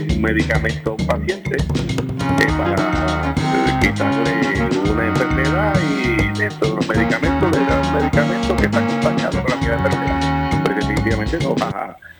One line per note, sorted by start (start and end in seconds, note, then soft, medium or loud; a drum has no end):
0.09 0.73 D#2 medium
0.09 0.42 F#3 medium
0.09 0.42 A#3 medium
0.09 0.42 C#4 medium
0.09 0.43 F4 medium
0.09 muted clean electric guitar stroke medium
0.09 kick medium
0.09 closed hi-hat medium
0.09 claves medium
0.39 0.54 C#3 medium
0.39 snare medium
0.39 closed hi-hat medium
0.55 0.68 D#3 medium
0.55 kick medium
0.55 closed hi-hat medium
0.55 high conga medium
0.55 claves medium
0.69 0.96 D#3 medium
0.69 closed hi-hat medium
0.69 high conga medium
0.85 muted fingered electric bass stroke soft
0.85 high conga medium
0.99 1.24 D#2 medium
0.99 1.27 F#3 medium
0.99 1.13 F#3 medium
0.99 1.27 A#3 medium
0.99 1.27 C#4 medium
0.99 1.27 D#4 medium
0.99 closed hi-hat soft
0.99 high conga medium
0.99 claves medium
1.16 1.42 G#3 medium
1.29 closed hi-hat medium
1.45 1.58 F#3 medium
1.45 high conga medium
1.45 claves medium
1.58 1.72 D#2 medium
1.58 1.73 F#3 medium
1.58 kick medium
1.58 closed hi-hat medium
1.58 high conga medium
1.69 high conga loud
1.74 1.87 A#1 medium
1.74 1.86 D#3 medium
1.74 2.02 F#3 medium
1.74 2.02 A#3 medium
1.74 2.02 C#4 medium
1.74 2.03 F4 medium
1.74 snare medium
1.74 closed hi-hat soft
1.79 high conga loud
1.88 2.35 C3 medium
1.88 2.15 D#3 medium
1.88 closed hi-hat medium
1.88 low conga medium
1.88 claves medium
1.98 low conga medium
2.09 low conga medium
2.17 2.49 C#3 medium
2.17 2.44 F3 medium
2.17 2.50 C#4 loud
2.17 2.50 F4 medium
2.17 closed hi-hat soft
2.17 low conga medium
2.29 low conga medium
2.35 2.47 D#3 medium
2.35 low conga medium
2.47 2.62 D#2 loud
2.47 2.74 D#3 medium
2.47 2.64 D#3 medium
2.47 2.64 D#4 loud
2.47 2.64 F#4 medium
2.47 kick medium
2.47 closed hi-hat medium
2.47 claves medium
2.64 2.76 F#2 medium
2.64 2.71 F3 medium
2.64 2.72 F4 medium
2.64 2.71 G#4 medium
2.77 3.20 D#3 medium
2.77 3.04 F3 medium
2.77 3.00 F#3 medium
2.77 3.00 A#3 medium
2.77 3.01 C#4 medium
2.77 3.20 D#4 loud
2.77 3.00 F4 medium
2.77 3.21 F#4 medium
2.77 closed hi-hat soft
2.77 high conga loud
2.93 3.31 D#2 medium
2.93 kick medium
2.93 snare soft
2.93 claves medium
3.06 3.33 F#3 medium
3.06 closed hi-hat medium
3.22 3.31 C#3 medium
3.22 3.31 C#4 medium
3.22 3.29 F4 medium
3.22 closed hi-hat soft
3.37 3.80 C3 medium
3.37 3.64 D#3 medium
3.37 3.50 D#3 medium
3.37 3.70 F#3 medium
3.37 3.70 A#3 medium
3.37 3.80 C4 loud
3.37 3.70 D#4 medium
3.37 3.81 D#4 medium
3.37 3.70 F4 medium
3.37 open hi-hat medium
3.37 high conga medium
3.37 low conga medium
3.37 claves medium
3.52 muted fingered electric bass stroke soft
3.66 3.80 C#2 medium
3.66 3.81 C#3 medium
3.66 closed hi-hat medium
3.82 4.08 G#2 loud
3.82 3.90 A#2 medium
3.82 4.09 D#3 medium
3.82 3.90 A#3 medium
3.82 3.89 C#4 medium
3.82 kick medium
3.82 snare soft
3.82 high conga medium
3.82 low conga medium
3.82 claves medium
3.96 4.41 C#3 medium
3.96 4.40 C#4 loud
3.96 4.40 F4 medium
3.96 closed hi-hat medium
4.11 4.24 C#3 medium
4.11 closed hi-hat soft
4.24 4.52 D#3 medium
4.24 4.59 F#3 medium
4.24 4.59 A#3 medium
4.24 4.59 C#4 medium
4.24 4.59 F4 medium
4.24 closed hi-hat medium
4.24 high conga medium
4.24 claves medium
4.42 4.50 C#4 medium
4.42 4.49 F4 medium
4.42 snare medium
4.46 4.51 C#3 medium
4.55 4.69 C#2 medium
4.55 4.82 D#3 medium
4.55 4.63 C#4 medium
4.55 closed hi-hat medium
4.55 low conga medium
4.59 4.66 A#2 medium
4.59 4.65 A#3 medium
4.71 6.64 D#3 medium
4.71 6.64 D#4 medium
4.71 6.64 F#4 medium
4.71 snare medium
4.71 closed hi-hat soft
4.85 4.99 D#2 medium
4.85 muted clean electric guitar stroke medium
4.85 kick medium
4.85 closed hi-hat medium
4.85 claves medium
5.00 5.13 F#2 loud
5.15 5.29 C#3 medium
5.15 5.38 F#3 medium
5.15 5.38 A#3 medium
5.15 5.38 C#4 medium
5.15 5.38 F4 medium
5.15 snare soft
5.15 closed hi-hat medium
5.15 high conga loud
5.30 5.68 D#2 medium
5.30 5.43 D#3 medium
5.30 kick medium
5.30 claves medium
5.45 5.71 D#3 medium
5.45 closed hi-hat medium
5.74 5.88 D#3 medium
5.74 6.07 F#3 medium
5.74 5.89 F#3 medium
5.74 6.07 A#3 medium
5.74 6.08 C#4 medium
5.74 6.08 F5 loud
5.74 open hi-hat medium
5.74 high conga medium
5.74 low conga medium
5.74 claves medium
5.91 6.17 G#3 medium
5.91 muted fingered electric bass stroke soft
6.04 6.18 C#2 loud
6.04 closed hi-hat medium
6.19 6.46 G#2 loud
6.19 6.33 F#3 medium
6.19 kick medium
6.19 closed hi-hat soft
6.19 high conga medium
6.19 claves medium
6.35 closed hi-hat medium
6.50 6.63 D#3 medium
6.50 closed hi-hat soft
6.63 6.91 D#3 medium
6.63 6.96 F#3 medium
6.63 6.97 A#3 medium
6.63 6.97 C#4 medium
6.63 6.97 F4 medium
6.63 closed hi-hat medium
6.63 high conga medium
6.63 claves medium
6.80 snare medium
6.94 7.07 C#2 medium
6.94 7.10 A#2 medium
6.94 7.21 F3 medium
6.94 7.09 A#3 loud
6.94 7.10 C#4 medium
6.94 closed hi-hat soft
6.94 low conga medium
7.10 snare medium
7.10 closed hi-hat soft
7.23 7.37 D#2 medium
7.23 7.39 C#3 medium
7.23 7.50 D#3 medium
7.23 7.40 C#4 loud
7.23 kick medium
7.23 snare soft
7.23 closed hi-hat medium
7.23 claves medium
7.27 7.40 F#4 medium
7.40 7.52 F#2 loud
7.40 7.47 D#4 medium
7.40 high conga medium
7.44 7.49 D#3 medium
7.44 7.50 F#4 medium
7.52 7.80 F3 medium
7.52 7.75 F#3 medium
7.52 7.75 A#3 medium
7.52 7.76 C#4 medium
7.52 7.97 C#4 loud
7.52 7.76 F4 medium
7.52 closed hi-hat soft
7.52 high conga medium
7.57 7.98 C#3 medium
7.57 7.98 F4 medium
7.69 8.07 D#2 medium
7.69 kick medium
7.69 snare soft
7.69 claves medium
7.83 8.09 F#3 medium
7.83 closed hi-hat medium
8.00 8.07 C3 medium
8.00 8.07 C4 medium
8.00 8.07 D#4 medium
8.00 closed hi-hat soft
8.12 8.56 A#2 medium
8.12 8.40 D#3 medium
8.12 8.27 D#3 medium
8.12 8.45 F#3 medium
8.12 8.46 A#3 medium
8.12 8.56 A#3 medium
8.12 8.46 C#4 medium
8.12 8.57 C#4 medium
8.12 8.46 F4 medium
8.12 open hi-hat medium
8.12 high conga medium
8.12 low conga medium
8.12 claves medium
8.29 muted fingered electric bass stroke soft
8.43 8.56 C#2 loud
8.43 8.57 C#3 medium
8.43 closed hi-hat medium
8.58 8.84 G#2 loud
8.58 8.66 G#2 medium
8.58 8.86 D#3 medium
8.58 8.66 G#3 medium
8.58 8.66 C4 medium
8.58 kick medium
8.58 snare soft
8.58 high conga medium
8.58 low conga medium
8.58 claves medium
8.73 9.15 A#2 medium
8.73 9.15 A#3 loud
8.73 9.15 C#4 medium
8.73 snare soft
8.73 closed hi-hat soft
8.88 9.01 C#3 medium
8.88 snare soft
8.88 closed hi-hat soft
9.02 9.29 D#3 medium
9.02 9.35 F#3 medium
9.02 9.35 A#3 medium
9.02 9.36 C#4 medium
9.02 9.36 F4 medium
9.02 closed hi-hat medium
9.02 high conga medium
9.02 claves medium
9.17 9.26 A#2 medium
9.17 9.25 A#3 medium
9.17 9.23 C#4 medium
9.17 snare medium
9.32 9.46 C#2 medium
9.32 9.40 F#2 medium
9.32 9.59 C#3 medium
9.32 9.41 F#3 medium
9.32 9.40 A#3 medium
9.32 closed hi-hat medium
9.32 low conga medium
9.48 11.40 C#3 medium
9.48 11.41 C#4 medium
9.48 11.40 F#4 medium
9.48 snare medium
9.48 closed hi-hat soft
9.61 9.75 D#2 medium
9.61 9.89 C3 medium
9.61 kick medium
9.61 closed hi-hat medium
9.61 claves medium
9.79 9.91 F#2 loud
9.79 high conga medium
9.91 10.06 C#3 medium
9.91 10.14 F#3 medium
9.91 10.14 A#3 medium
9.91 10.14 C#4 medium
9.91 10.14 F4 medium
9.91 closed hi-hat medium
9.91 high conga loud
10.07 10.45 D#2 medium
10.07 10.20 D#3 medium
10.07 kick medium
10.07 claves medium
10.21 10.49 D#3 medium
10.21 closed hi-hat medium
10.51 10.65 D#3 medium
10.51 10.84 F#3 loud
10.51 10.66 F#3 medium
10.51 10.84 A#3 medium
10.51 10.84 C#4 medium
10.51 10.85 D#4 loud
10.51 closed hi-hat medium
10.51 high conga medium
10.51 low conga medium
10.51 claves medium
10.68 muted clean electric guitar stroke medium
10.68 muted fingered electric bass stroke soft
10.81 10.95 C#2 loud
10.81 closed hi-hat medium
10.96 11.22 G#2 loud
10.96 11.09 F#3 medium
10.96 kick medium
10.96 closed hi-hat soft
10.96 high conga loud
10.96 low conga medium
10.96 claves medium
11.11 11.25 F#3 medium
11.11 kick medium
11.11 closed hi-hat medium
11.26 11.39 D#3 medium
11.26 kick medium
11.26 snare soft
11.26 closed hi-hat soft
11.40 11.67 D#3 medium
11.40 11.73 F#3 medium
11.40 11.73 A#3 medium
11.40 11.73 C#4 medium
11.40 11.73 G#4 medium
11.40 closed hi-hat medium
11.40 high conga medium
11.40 claves medium
11.57 snare medium
11.69 11.73 F3 medium